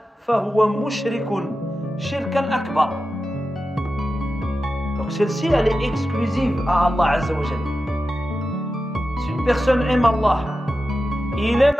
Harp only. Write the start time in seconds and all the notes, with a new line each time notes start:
0.32 C#5
0.53 B4
0.75 C#5
0.96 D5
1.18 C#5
1.50 E5
1.83 D5
2.04 C#5
2.26 B4
2.48 C#5
2.69 D5
2.91 C#5
3.23 E5
3.55 F#5
3.77 C#6
3.99 B5
4.21 C#6
4.42 D6
4.63 C#6
4.95 E6
5.28 D6
5.50 C#6
5.72 B5
5.93 C#6
6.14 D6
6.36 C#6
6.68 E6
7.01 F#6
7.22 C#6
7.44 B5
7.66 C#6
7.87 D6
8.09 C#6
8.41 E6
8.74 D6
8.95 C#6
9.17 B5
9.38 C#6
9.60 D6
9.82 C#6
10.14 E6
10.46 F#6
10.68 C#6
10.89 B5
11.11 C#6
11.33 D6
11.54 C#6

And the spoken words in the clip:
فهو مشرك شركا أكبر Donc celle-ci, elle est exclusive à Allah Azza wa Jal. Si une personne aime Allah, il aime